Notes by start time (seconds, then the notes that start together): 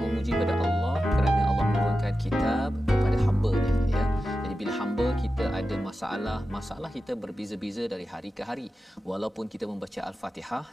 Already playing: C#2 A#3 E4 G#4
0.31 F2 A#3 E4 G#4 E5
0.47 A#3 E4 G#4 G#5
0.64 F5
0.95 D#5
1.03 G#3 D#4 G4
1.11 C2
1.27 G5
1.59 A1 G#3 D#4 G4
1.74 G#3 D#4 G4 F5
2.32 C4 D#4 G4
2.39 D2
2.88 G1 A#3 C4 F#4
3.04 A#3 C4 F#4
3.20 G1
3.52 A#3 C#4 F4
3.68 F1
3.92 G#3 D#4 G4
4.17 C#2
4.24 G#3 D#4 G4
4.65 B3 D#4 F4
4.97 C2 B3 D#4 F4 A#5
5.06 G#5
5.14 G5
5.37 A#3 C#4 E4 F5
5.45 G1 E5
5.62 C5
5.70 A#3 C#4 E4
6.10 A#3 C#4 F4
6.26 F1
6.50 G#3 D#4 G4
6.74 C#2
6.82 G#3 D#4 G4
7.22 B3 D#4 F4
7.54 C2 B3 D#4 F4
7.86 A#1
7.95 A#3 C#4 E4
8.02 C2
8.26 A#3 C#4 E4